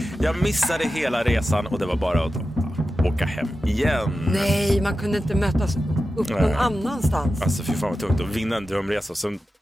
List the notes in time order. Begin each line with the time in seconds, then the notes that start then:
0.12 taiko high
0.20 taiko, taiko high
0.34 taiko high
0.41 taiko, taiko low-mid, taiko mid, taiko high
0.55 taiko high
0.63 taiko rim, taiko high
0.76 taiko high
0.84 taiko high
0.98 taiko high
1.06 taiko high
1.20 taiko high
1.28 taiko, taiko low-mid, taiko mid, taiko high
1.42 taiko high
1.49 taiko low-mid, taiko mid, taiko high
1.63 taiko high
1.72 taiko high
1.93 taiko, taiko high
2.06 taiko high
2.14 taiko, taiko low-mid, taiko mid, taiko high
2.27 taiko high
2.35 taiko low-mid, taiko mid, taiko high
2.49 taiko high
2.56 taiko low-mid, taiko mid, taiko high
2.70 taiko high
2.78 taiko low-mid, taiko mid, taiko high
2.91 taiko high
2.99 taiko, taiko low-mid, taiko mid, taiko high
3.13 taiko high
3.21 taiko low-mid, taiko mid, taiko high
3.34 taiko high
3.42 taiko high
3.64 taiko, taiko high
3.76 taiko high
3.84 taiko, taiko low-mid, taiko mid, taiko high
3.97 taiko high
4.06 taiko low-mid, taiko mid, taiko high
4.19 taiko high
4.27 taiko low-mid, taiko mid, taiko high
4.40 taiko high
4.48 taiko low-mid, taiko mid, taiko high
4.69 taiko, taiko low-mid, taiko mid, taiko high
4.83 taiko high
4.90 taiko low-mid, taiko mid, taiko high
5.04 taiko high
5.12 taiko low-mid, taiko mid, taiko high
5.25 taiko low-mid, taiko mid
5.34 taiko, taiko low-mid, taiko mid, taiko high
5.46 taiko low-mid, taiko mid, taiko high
5.55 taiko, taiko low-mid, taiko mid, taiko high
5.68 taiko low-mid, taiko mid
5.76 taiko low-mid, taiko mid, taiko high
5.89 taiko low-mid, taiko mid, taiko high
5.97 taiko low-mid, taiko mid, taiko high
6.12 taiko high
6.20 taiko high
6.33 taiko high
6.39 taiko, taiko low-mid, taiko mid, taiko high
6.54 taiko high
6.63 taiko high
6.75 taiko high
6.84 taiko high
6.97 taiko high
7.03 taiko, taiko low-mid, taiko mid, taiko high
7.17 taiko high
7.25 taiko, taiko low-mid, taiko mid, taiko high
7.39 taiko high
7.46 taiko low-mid, taiko mid, taiko high
7.60 taiko high
7.67 taiko low-mid, taiko mid, taiko high
7.82 taiko high
7.90 taiko high
8.03 taiko high
8.10 taiko, taiko low-mid, taiko mid, taiko high